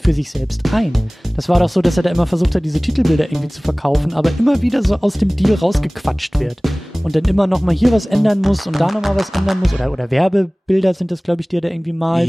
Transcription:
<<
  \new Staff \with { instrumentName = "FM bass" } { \clef bass \time 4/4 \key d \mixolydian \tempo 4 = 100 a,,16 r16 a,,16 a,,16 a,,16 r16 a,16 r16 a,,16 r16 a,16 r16 a,,16 r16 b,,16 r16 | d,16 r16 d,16 d,16 d,16 r16 d16 r16 d,16 r16 d16 r16 d,16 r16 e,16 r16 | d,16 r16 d,16 d,16 d,16 r16 d16 r16 d,16 r16 d16 r16 d,16 r16 e,16 r16 | d,16 r16 d,16 d,16 d,16 r16 d16 r16 d,16 r16 d16 r16 d,16 r16 e,16 r16 |
a,,8 r2. r8 | }
  \new DrumStaff \with { instrumentName = "Drums" } \drummode { \time 4/4 <hh bd>8 hh16 hh16 <hh sn>8 <hh bd>16 hh16 hh8 <hh bd>16 hh16 <hh sn>8 hh16 hh16 | <hh bd>8 hh16 hh16 <hh sn>8 hh16 hh16 hh8 <hh bd>16 hh16 <hh sn>8 hh16 hh16 | <hh bd>8 hh16 hh16 <hh sn>8 <hh bd>16 hh16 hh8 <hh bd>16 hh16 <hh sn>8 hh16 hh16 | <hh bd>8 hh16 hh16 <hh sn>8 hh16 hh16 hc16 hc16 hc16 hc16 hc16 hc16 hc16 hc16 |
<cymc bd>4 r4 r4 r4 | }
>>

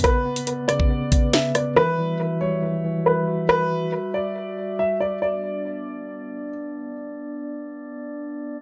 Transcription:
<<
  \new Staff \with { instrumentName = "Grand piano" } { \time 4/4 \key b \minor \tempo 4 = 139 b'4 r8 d''4. e''8 d''8 | b'4 r8 cis''4. b'4 | b'4 r8 d''4. e''8 d''8 | d''2. r4 |
r1 | }
  \new Staff \with { instrumentName = "Glass harmonica" } { \time 4/4 \key b \minor <b b' d''>1 | <g fis' e''>1~ | <g fis' e''>1 | <b d' d''>1~ |
<b d' d''>1 | }
  \new Staff \with { instrumentName = "Tine electric piano" } { \time 4/4 \key b \minor <b b'>8 b8 b8 cis8 b8 b4 b'8 | e8 e8 e8 g8 e8 e4 fis'8~ | fis'2 r2 | r1 |
r1 | }
  \new DrumStaff \with { instrumentName = "Drums" } \drummode { \time 4/4 <hh bd>8. hh16 hh8 <hh ss>16 bd16 r8 <hh bd>8 <hh sn>8 <hh ss>8 | r4 r4 r4 r4 | r4 r4 r4 r4 | r4 r4 r4 r4 |
r4 r4 r4 r4 | }
>>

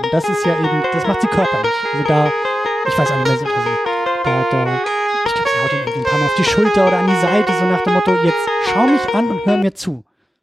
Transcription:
<<
  \new Staff \with { instrumentName = "Clean electric guitar" } { \time 4/4 \key aes \mixolydian \tempo 4 = 150 bes'8 aes'8 bes'8 bes'8 c''8 bes'4 aes'8 | bes'8 aes'8 bes'8 bes'8 c''8 bes'4 aes'8 | bes'8 aes'8 bes'8 bes'8 c''8 bes'4 aes'8 | bes'8 aes'8 bes'8 bes'8 c''8 bes'4 aes'8 |
bes'8 aes'8 bes'8 bes'8 c''8 bes'4 aes'8 | bes'8 aes'8 bes'8 bes'8 c''8 bes'4 ges'8 | }
  \new Staff \with { instrumentName = "Trumpet" } { \time 4/4 \key aes \mixolydian r8 aes'4 ges'4 fes'16 ges'16 aes'8 c''8 | bes'4 aes'2 c''4 | bes'8 aes'4 f'4 f'4 ges'8 | aes'4 bes'8 des''4 r8 c''4 |
bes'8 aes'4 ges'4 ges'4 aes'8 | bes'8 bes'8 aes'8 ges'4 r4. | }
>>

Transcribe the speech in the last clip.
Und das ist ja eben, das macht sie körperlich. Also da, ich weiß auch nicht mehr so, also da, da, ich glaube, sie haut ihm irgendwie ein paar Mal auf die Schulter oder an die Seite, so nach dem Motto, jetzt schau mich an und hör mir zu